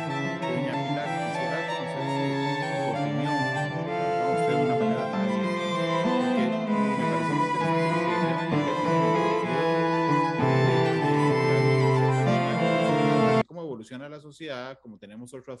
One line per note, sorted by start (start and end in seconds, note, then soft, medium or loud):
0.08 0.25 C#3 medium
0.08 0.40 E5 medium
0.08 0.18 A5 medium
0.24 0.41 F3 medium
0.40 0.57 E3 medium
0.40 0.72 C#5 medium
0.40 0.50 A#5 medium
0.56 0.71 D3 medium
0.72 0.87 C#3 medium
0.72 1.07 F5 medium
0.72 0.81 A5 medium
0.88 0.94 D3 medium
1.03 1.97 E3 medium
1.03 1.19 E5 medium
1.03 1.36 G5 medium
1.20 1.36 D5 medium
1.35 1.51 C#5 medium
1.35 1.67 A5 medium
1.51 1.69 E5 medium
1.68 1.85 D5 medium
1.68 1.77 A#5 medium
1.84 2.93 C#5 medium
1.99 2.48 C#3 medium
1.99 2.08 A5 medium
2.07 2.18 A#5 medium
2.16 2.26 A5 medium
2.24 2.34 A#5 medium
2.33 2.65 A5 medium
2.46 2.63 D3 medium
2.61 2.77 E3 medium
2.61 2.94 G5 medium
2.78 2.84 C#3 medium
2.93 3.42 D3 medium
2.93 3.86 D5 medium
2.93 3.03 F5 medium
3.26 3.56 A5 medium
3.40 3.58 C3 medium
3.56 3.71 D3 medium
3.56 3.64 G5 medium
3.71 3.88 E3 medium
3.87 4.32 F3 medium
3.87 4.82 A4 medium
3.87 4.83 F5 medium
4.33 4.39 E3 medium
4.48 4.66 D3 medium
4.64 4.80 C3 medium
4.80 4.88 A3 loud
4.80 6.69 C5 medium
4.80 5.00 E5 medium
4.98 5.15 G5 medium
5.12 5.45 G3 medium
5.12 5.28 A5 medium
5.28 5.34 B5 medium
5.43 5.74 F3 medium
5.43 5.59 C6 medium
5.59 5.77 D6 medium
5.75 6.07 E3 loud
5.75 5.89 C6 medium
5.90 6.05 B5 medium
6.06 6.38 B3 loud
6.06 6.20 A5 medium
6.21 6.36 G5 medium
6.37 6.70 A3 medium
6.37 6.43 F5 medium
6.52 6.58 E5 medium
6.68 6.99 G#3 loud
6.68 8.53 B4 medium
6.68 7.62 B5 medium
6.99 7.29 E3 medium
7.29 7.38 D3 loud
7.60 7.93 E3 medium
7.60 7.74 G#5 medium
7.75 7.91 C6 medium
7.90 8.21 F3 loud
7.90 8.06 B5 medium
8.08 8.25 A5 medium
8.22 8.30 E3 medium
8.22 8.37 G#5 medium
8.37 8.44 A5 medium
8.52 8.60 D3 loud
8.52 8.69 D5 medium
8.52 9.45 B5 medium
8.68 8.85 C5 medium
8.84 9.16 E3 loud
8.84 8.99 B4 medium
8.99 9.17 A4 medium
9.14 9.45 F3 loud
9.14 9.33 G#4 medium
9.31 9.47 A4 medium
9.46 10.07 E3 loud
9.46 10.41 B4 medium
9.46 9.94 G#5 medium
9.93 10.09 A5 medium
10.08 10.16 D3 loud
10.08 10.23 B5 medium
10.23 10.30 G#5 medium
10.38 10.71 C3 loud
10.38 10.69 A4 medium
10.38 10.87 A5 medium
10.69 11.00 E3 loud
10.69 11.03 G4 medium
10.86 11.01 G5 medium
11.01 11.32 D3 loud
11.01 12.26 A4 loud
11.01 11.16 A5 medium
11.16 11.32 B5 medium
11.30 12.27 C3 loud
11.30 11.82 C6 medium
11.80 11.98 B5 medium
11.97 12.11 A5 medium
12.12 12.27 G5 medium
12.26 12.56 F3 loud
12.26 13.41 A3 loud
12.26 12.35 D5 loud
12.26 13.41 F5 loud
12.57 12.90 E3 medium
12.57 12.91 C5 loud
12.88 13.22 D3 medium
12.88 13.21 A#4 loud
13.21 13.41 C3 medium
13.21 13.41 A4 loud